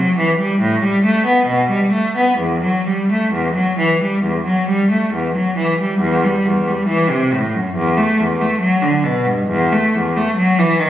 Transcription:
cello
Already playing: F#3
0.18 E3
0.39 G3
0.61 A2
0.83 G3
1.05 A3
1.26 B3
1.46 B2
1.70 G3
1.92 A3
2.16 B3
2.38 E2
2.64 F#3
2.88 G3
3.12 A3
3.33 E2
3.56 F#3
3.78 E3
4.02 G3
4.23 E2
4.46 F#3
4.69 G3
4.91 A3
5.14 E2
5.35 F#3
5.57 E3
5.80 G3
6.00 E2
6.25 G3
6.46 E2
6.68 G3
6.88 E3
7.09 C3
7.32 A2
7.54 F#2
7.76 E2
7.98 A3
8.20 E2
8.41 A3
8.61 F#3
8.82 D3
9.04 B2
9.26 G2
9.49 E2
9.72 A3
9.95 E2
10.17 A3
10.37 F#3
10.59 E3
10.80 D#3

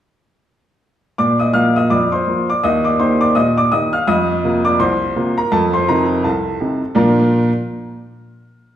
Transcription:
upright piano
1.18 A#2 D5 D6
1.39 D#5 D#6
1.53 F3 A#3 F4 F5 F6
1.76 D#5 D#6
1.90 F2 D5 D6
2.12 C5 C6
2.27 F3 A#3 F4
2.50 D5 D6
2.63 D#2 D#5 D#6
2.84 D5 D6
2.99 D#3 A#3 G4 C5 C6
3.21 D5 D6
3.35 A#2 D#5 D#6
3.58 D5 D6
3.72 D#3 A#3 G4 D#5 D#6
3.93 F5 F6
4.07 F2 D#5 D#6
4.44 C3 A#3 F4
4.65 D5 D6
4.79 C2 C5 C6
5.16 C3 A#3 F4
5.38 A#4 A#5
5.52 F2 A4 A5
5.73 C5 C6
5.88 C3 C4 D#4 A#4 A#5
6.24 C2 A4 A5
6.60 C3 C4 D#4
6.95 A#2 F3 D4 F4 A#4 D5 A#5

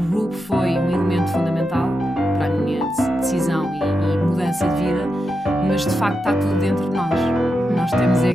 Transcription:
upright piano
Already playing: D4 G4
0.12 D3 G3 B3
0.52 C2 C3 E5
0.75 C5
0.93 G1 G2 G3
1.18 G5
1.34 E3 G3 C4 E5
1.59 C5
1.74 C2 C3 G3
2.00 G5
2.16 G1 G2 F5
2.40 B4
2.57 D3 F3 A3 B3
2.81 A5
2.98 C2 C3 E5
3.23 C5
3.38 E3 G3 C4
3.63 G5
3.81 G1 G2 D5
4.04 B4
4.20 D3 G3 B3 D4
4.45 G5
4.60 D2 D3 D5
4.85 B4
5.02 D3 G3 B3 D4
5.28 G5
5.45 D2 D3 D5
5.69 C5
5.86 A2 F#3 C4 D4
6.11 F#5
6.26 G1 G2 D5
6.51 B4
6.69 D3 G3 B3 D4
6.95 G5
7.11 E1 E2 E5
7.36 B4
7.51 B2 G3 B3
7.77 G5
7.92 B1 B2 D#5
8.17 B4

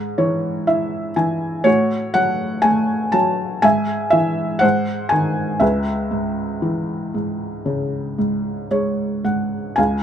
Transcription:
felt piano
Already playing: G#2 C5 D#5
0.18 E3 C#5
0.67 E4 E5
1.16 E3 G#5
1.64 A2 F#4 C#5
2.14 F#3 F#5
2.62 A3 G#5
3.12 F#3 A5
3.62 G#2 E5 G#5
4.10 E3 E5
4.59 G#2 C5 F#5
5.09 D#3 G#5
5.60 C#2 B4 E5
6.11 G#2
6.62 E3
7.14 G#2
7.66 C#3
8.18 G#2
8.71 G#3 C#5
9.25 G#2 F#5
9.76 C#2 F5 G#5

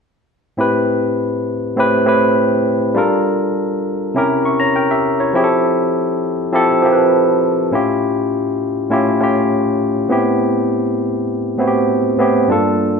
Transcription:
tine electric piano
0.57 A2 C4 E4 G4 B4
1.76 A2 C4 E4 G4 B4
2.05 A2 C4 E4 G4 B4
2.94 G3 D4 F4 A4 A#4
4.14 C3 C#4 E4 G4 A#4
4.45 E5 C#6
4.60 C#5 A#5
4.76 A#4 G5
4.91 G4 E5
5.20 E4 C#5
5.33 F3 C4 E4 G4 G#4
5.44 A4
6.52 F3 C4 E4 G4 A4
6.82 F3 C4 E4 G4 A#4
6.92 B4
7.71 A2 C#4 E4 F4 G4
8.90 A2 C#4 E4 F4 G4
9.19 A2 C#4 E4 F4 G4
10.09 A2 B3 C4 E4 G4
11.58 A2 B3 C4 E4 F#4
11.67 G4
12.18 A2 B3 C4 E4 G4
12.48 G2 A3 D4 F4 A4
12.55 A#3

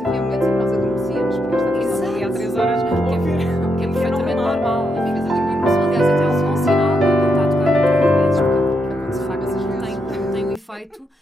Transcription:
grand piano
0.05 C2 C3 G4 E5
0.32 D5
0.41 G3 E4 C5
0.77 B2
1.14 G3 D4 B4
1.52 E4 C5
1.87 G3
2.21 B2
2.56 C3 A4 F5
2.91 F1 F2
3.25 C3
3.61 A3
3.95 C4 C5
4.29 A3 D5
4.46 E5
4.62 C3 F5
4.97 A3 G5
5.30 F4 A5
5.62 G1 G2 F4 D5
5.97 D3 D4 B4
6.30 B3
6.65 D3 G4 E5
6.99 B2 F4 D5
7.34 D3
7.66 D4 E5
7.75 D5
7.83 C5
7.92 D5
8.01 G2 E4 C5
8.37 C2 C3
8.72 G3
9.07 B2
9.44 G3
10.16 G3

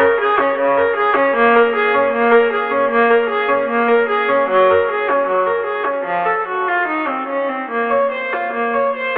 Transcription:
viola
0.00 A#4
0.20 G#4
0.40 C#4
0.59 C#3
0.77 A#4
0.96 G#4
1.15 C#4
1.35 A#3
1.56 A#4
1.75 G#4
1.94 C#4
2.13 A#3
2.32 A#4
2.53 G#4
2.71 C#4
2.90 A#3
3.10 A#4
3.29 G#4
3.49 C#4
3.69 A#3
3.88 A#4
4.09 G#4
4.29 C#4
4.48 F#3
4.71 A#4
4.91 G#4
5.10 C#4
5.27 F#3
5.47 A#4
5.66 G#4
5.85 C#4
6.05 F3
6.26 A4
6.47 F#4
6.68 F4
6.87 D#4
7.08 C4
7.27 C#4
7.49 C4
7.70 A#3
7.90 C#5
8.11 C5
8.33 F4
8.53 A#3
8.74 C#5
8.96 C5

